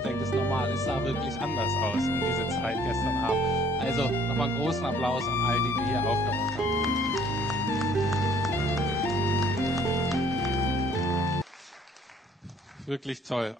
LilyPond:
<<
  \new Staff \with { instrumentName = "Violin" } { \time 7/8 \key g \minor \tempo 4 = 111 d''2 g''8 bes''4 | f''4 g''8 a''4 g''4 | f''8 f''4 d''8 bes''8 d'''4 | aes''4 bes''8 c'''4 bes''4 |
a''8 a''4 f''8 g''8 bes''4 | f''4 g''4. a''4 | }
  \new Staff \with { instrumentName = "Nylon-string guitar" } { \time 7/8 \key g \minor bes8 g'8 bes8 f'8 bes8 f'4 | c'8 a'8 c'8 f'8 c'8 a'4 | bes8 g'8 bes8 f'8 bes8 f'4 | c'8 aes'8 c'8 aes'8 c'8 g'4 |
bes8 g'8 bes8 f'8 bes8 f'4 | c'8 a'8 c'8 f'8 c'8 a'4 | }
  \new Staff \with { instrumentName = "Ambient pad" } { \time 7/8 \key g \minor r2. r8 | r2. r8 | r2. r8 | <c aes ees'>2.~ <c aes ees'>8 |
<f bes g'>2.~ <f bes g'>8 | <d a f'>2.~ <d a f'>8 | }
  \new Staff \with { instrumentName = "Double bass" } { \clef bass \time 7/8 \key g \minor g,,4. d,4 g,,4 | f,,4. c,4 f,,4 | bes,,4. f,4 bes,,4 | aes,,4. ees,4 aes,,4 |
g,,4. d,4 g,,4 | f,,4. c,4 f,4 | }
>>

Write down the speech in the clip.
Denkt es normal. Es sah wirklich anders aus um diese Zeit gestern Abend. Also nochmal einen großen Applaus an all die, die hier aufgeräumt haben. Wirklich toll.